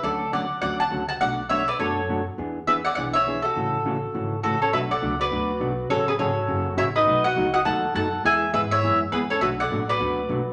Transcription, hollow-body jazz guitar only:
X:1
M:4/4
L:1/8
Q:"Swing" 1/4=205
K:Bdor
V:1 name="Hollow-body jazz guitar"
[D,F,A,CF] z [D,F,A,CF] z [D,F,A,CF] z [D,F,A,CF] z | [B,,F,A,DF] z [B,,F,A,DF] z [B,,F,A,DF] z [B,,F,A,DF] z | [E,B,DG] z [E,B,DG] z [E,B,DG] z [E,B,DG] z | [C,E,A,CF] z [C,E,A,CF] z [C,E,A,CF] z [C,E,A,CF] z |
[B,,F,A,DF] z [B,,F,A,DF] z [B,,F,A,DF] z [B,,F,A,DF] z | [C,F,CFG] z [C,F,CFG] z [C,F,CFG] z [C,F,CFG] z | [B,,F,A,^DF] z [B,,F,A,DF] z [B,,F,A,DF] z [B,,F,A,DF] z | [E,G,B,EG] z [E,G,B,EG] z [E,G,B,EG] z [E,G,B,EG] z |
[B,,F,A,DF] z [B,,F,A,DF] z [B,,F,A,DF] z [B,,F,A,DF] z |]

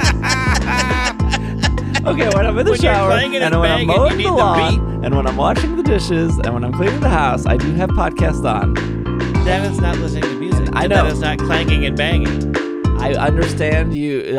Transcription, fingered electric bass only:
X:1
M:4/4
L:1/16
Q:1/4=103
K:Am
V:1 name="Fingered electric bass" clef=bass
A,,,3 C,,3 z2 A,,,3 G,,,3 A,,,2 | F,,,3 G,,,3 z2 F,,,3 E,,,3 F,,,2 | A,,,3 C,,3 z2 A,,,3 G,,,3 A,,,2 | D,,3 D,,3 z2 B,,,3 A,,,3 B,,,2 |
G,,,3 B,,,3 z2 C,,3 B,,,3 C,,2 | D,,3 D,,3 z2 A,,,3 G,,,3 A,,,2 |]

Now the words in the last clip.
okay, when I'm in the When shower, and and when I'm mowing the the lawn, beat. and when I'm washing the dishes, and when I'm cleaning the house, I do have podcasts on. And that if- is not listening to music. And I that know. is not clanging and banging. I understand you.